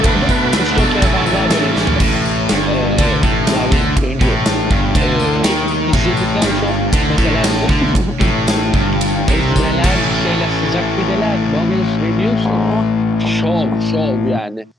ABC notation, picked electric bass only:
X:1
M:4/4
L:1/8
Q:1/4=120
K:Amix
V:1 name="Picked electric bass" clef=bass
D,, B,, D,, B,, A,,,2 A,,, A,,, | A,,,2 G,,,2 D,, A,,,2 D,, | z A,,,2 G,,, D,,2 ^D,,2 | A,,,2 G,,,2 D,, A,,,2 D,, |
z A,,,2 G,,,2 =C,,2 A,,,- | A,,,8- | A,,,8 |]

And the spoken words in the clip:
buldum. 3-4 kere falan daha böyle gittim. Ee, yavrum Bengü. Ee, İzzet İkram Show. Mezeler full. Ezmeler, şeyler, sıcak pideler. Banıyorsun, ediyorsun. oh, Şov, oh, şov yani.